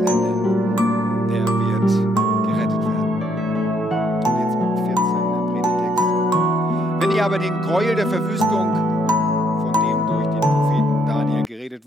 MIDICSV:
0, 0, Header, 1, 4, 480
1, 0, Start_track
1, 0, Tempo, 687285
1, 69, Time_signature, 3, 2, 24, 8
1, 1991, Tempo, 698487
1, 4391, Tempo, 684151
1, 7975, End_track
2, 0, Start_track
2, 0, Title_t, "Music box"
2, 0, Program_c, 0, 10
2, 50, Note_on_c, 0, 82, 89
2, 543, Note_on_c, 0, 86, 106
2, 549, Note_off_c, 0, 82, 0
2, 1019, Note_off_c, 0, 86, 0
2, 1027, Note_on_c, 0, 86, 95
2, 1514, Note_on_c, 0, 85, 84
2, 1522, Note_off_c, 0, 86, 0
2, 2451, Note_off_c, 0, 85, 0
2, 2954, Note_on_c, 0, 81, 70
2, 3445, Note_on_c, 0, 83, 77
2, 3450, Note_off_c, 0, 81, 0
2, 3907, Note_on_c, 0, 81, 72
2, 3934, Note_off_c, 0, 83, 0
2, 4139, Note_on_c, 0, 83, 82
2, 4156, Note_off_c, 0, 81, 0
2, 4377, Note_on_c, 0, 85, 96
2, 4390, Note_off_c, 0, 83, 0
2, 4862, Note_on_c, 0, 86, 88
2, 4879, Note_off_c, 0, 85, 0
2, 5318, Note_off_c, 0, 86, 0
2, 5844, Note_on_c, 0, 81, 94
2, 6318, Note_on_c, 0, 83, 99
2, 6325, Note_off_c, 0, 81, 0
2, 6768, Note_off_c, 0, 83, 0
2, 6776, Note_on_c, 0, 83, 97
2, 7254, Note_on_c, 0, 81, 82
2, 7269, Note_off_c, 0, 83, 0
2, 7975, Note_off_c, 0, 81, 0
2, 7975, End_track
3, 0, Start_track
3, 0, Title_t, "Ambient pad"
3, 0, Program_c, 1, 92
3, 0, Note_on_c, 1, 62, 74
3, 69, Note_on_c, 1, 46, 81
3, 73, Note_on_c, 1, 55, 70
3, 76, Note_on_c, 1, 70, 92
3, 1484, Note_off_c, 1, 62, 0
3, 1491, Note_off_c, 1, 46, 0
3, 1493, Note_off_c, 1, 55, 0
3, 1495, Note_off_c, 1, 70, 0
3, 1520, Note_on_c, 1, 73, 88
3, 1521, Note_on_c, 1, 57, 78
3, 1523, Note_on_c, 1, 64, 73
3, 2949, Note_off_c, 1, 57, 0
3, 2949, Note_off_c, 1, 73, 0
3, 2950, Note_off_c, 1, 64, 0
3, 2974, Note_on_c, 1, 74, 86
3, 2974, Note_on_c, 1, 78, 69
3, 2975, Note_on_c, 1, 59, 72
3, 4384, Note_off_c, 1, 74, 0
3, 4385, Note_off_c, 1, 59, 0
3, 4390, Note_on_c, 1, 76, 91
3, 4392, Note_on_c, 1, 55, 80
3, 5807, Note_off_c, 1, 78, 0
3, 5812, Note_off_c, 1, 76, 0
3, 5813, Note_off_c, 1, 55, 0
3, 5817, Note_on_c, 1, 59, 76
3, 5824, Note_on_c, 1, 69, 74
3, 5825, Note_on_c, 1, 73, 87
3, 7238, Note_off_c, 1, 59, 0
3, 7241, Note_off_c, 1, 69, 0
3, 7242, Note_off_c, 1, 73, 0
3, 7272, Note_on_c, 1, 74, 85
3, 7275, Note_on_c, 1, 57, 83
3, 7276, Note_on_c, 1, 66, 73
3, 7975, Note_off_c, 1, 57, 0
3, 7975, Note_off_c, 1, 66, 0
3, 7975, Note_off_c, 1, 74, 0
3, 7975, End_track
4, 0, Start_track
4, 0, Title_t, "Harp"
4, 0, Program_c, 2, 46
4, 0, Note_on_c, 2, 45, 58
4, 0, Note_on_c, 2, 54, 53
4, 0, Note_on_c, 2, 57, 49
4, 0, Note_on_c, 2, 66, 53
4, 65, Note_on_c, 2, 46, 63
4, 104, Note_off_c, 2, 45, 0
4, 104, Note_off_c, 2, 54, 0
4, 107, Note_off_c, 2, 57, 0
4, 308, Note_on_c, 2, 55, 50
4, 350, Note_off_c, 2, 66, 0
4, 541, Note_on_c, 2, 58, 50
4, 1029, Note_on_c, 2, 62, 54
4, 1263, Note_off_c, 2, 55, 0
4, 1271, Note_on_c, 2, 55, 50
4, 1505, Note_on_c, 2, 45, 61
4, 1541, Note_off_c, 2, 46, 0
4, 1541, Note_off_c, 2, 55, 0
4, 1547, Note_off_c, 2, 58, 0
4, 1753, Note_on_c, 2, 52, 49
4, 1992, Note_on_c, 2, 57, 49
4, 2238, Note_on_c, 2, 74, 58
4, 2348, Note_on_c, 2, 76, 62
4, 2469, Note_off_c, 2, 76, 0
4, 2472, Note_on_c, 2, 61, 50
4, 2472, Note_on_c, 2, 76, 62
4, 2514, Note_off_c, 2, 62, 0
4, 2514, Note_off_c, 2, 74, 0
4, 2708, Note_off_c, 2, 52, 0
4, 2715, Note_on_c, 2, 52, 44
4, 2718, Note_on_c, 2, 78, 60
4, 2955, Note_on_c, 2, 47, 60
4, 2991, Note_off_c, 2, 45, 0
4, 2991, Note_off_c, 2, 52, 0
4, 3193, Note_on_c, 2, 54, 48
4, 3439, Note_on_c, 2, 62, 47
4, 3480, Note_off_c, 2, 61, 0
4, 3656, Note_off_c, 2, 76, 0
4, 3823, Note_off_c, 2, 78, 0
4, 3910, Note_on_c, 2, 66, 50
4, 4140, Note_off_c, 2, 54, 0
4, 4149, Note_on_c, 2, 54, 48
4, 4279, Note_off_c, 2, 57, 0
4, 4389, Note_on_c, 2, 52, 60
4, 4425, Note_off_c, 2, 47, 0
4, 4425, Note_off_c, 2, 54, 0
4, 4639, Note_on_c, 2, 59, 50
4, 4872, Note_on_c, 2, 67, 51
4, 4914, Note_off_c, 2, 66, 0
4, 5361, Note_on_c, 2, 71, 53
4, 5383, Note_off_c, 2, 62, 0
4, 5585, Note_off_c, 2, 59, 0
4, 5588, Note_on_c, 2, 59, 53
4, 5829, Note_on_c, 2, 45, 65
4, 5862, Note_off_c, 2, 52, 0
4, 6061, Note_on_c, 2, 52, 49
4, 6301, Note_on_c, 2, 61, 51
4, 6523, Note_off_c, 2, 67, 0
4, 6781, Note_on_c, 2, 64, 56
4, 6798, Note_off_c, 2, 71, 0
4, 7016, Note_off_c, 2, 52, 0
4, 7025, Note_on_c, 2, 52, 52
4, 7254, Note_on_c, 2, 50, 66
4, 7292, Note_off_c, 2, 45, 0
4, 7292, Note_off_c, 2, 52, 0
4, 7296, Note_off_c, 2, 61, 0
4, 7498, Note_on_c, 2, 57, 50
4, 7751, Note_on_c, 2, 62, 48
4, 7767, Note_off_c, 2, 59, 0
4, 7975, Note_off_c, 2, 50, 0
4, 7975, Note_off_c, 2, 57, 0
4, 7975, Note_off_c, 2, 62, 0
4, 7975, Note_off_c, 2, 64, 0
4, 7975, End_track
0, 0, End_of_file